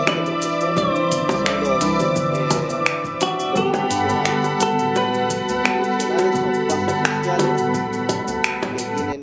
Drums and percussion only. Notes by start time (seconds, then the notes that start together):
0.07 finger snap, high bongo, shaker
0.26 shaker
0.42 closed hi-hat, shaker
0.61 shaker
0.77 kick, high bongo, shaker
0.95 shaker
1.12 kick, closed hi-hat, shaker
1.29 high bongo, shaker
1.46 finger snap, shaker
1.65 shaker
1.81 closed hi-hat, shaker
2.00 high bongo, shaker
2.16 kick, shaker
2.35 shaker
2.51 kick, closed hi-hat, high bongo, shaker
2.70 shaker
2.86 finger snap, shaker
3.04 kick, shaker
3.21 closed hi-hat, high bongo, shaker
3.40 shaker
3.56 kick, shaker
3.74 high bongo, shaker
3.91 closed hi-hat, shaker
4.09 shaker
4.25 finger snap, shaker
4.44 high bongo, shaker
4.61 closed hi-hat, shaker
4.79 shaker
4.96 high bongo, shaker
5.14 shaker
5.30 kick, closed hi-hat, shaker
5.49 shaker
5.65 finger snap, high bongo, shaker
5.84 shaker
6.00 closed hi-hat, shaker
6.19 high bongo, shaker
6.35 kick, shaker
6.54 shaker
6.70 kick, closed hi-hat, shaker
6.88 high bongo, shaker
7.05 finger snap, shaker
7.23 shaker
7.39 closed hi-hat, high bongo, shaker
7.58 shaker
7.74 kick, shaker
7.93 shaker
8.09 kick, closed hi-hat, high bongo, shaker
8.28 shaker
8.44 finger snap, shaker
8.62 kick, high bongo, shaker
8.79 closed hi-hat, shaker
8.98 shaker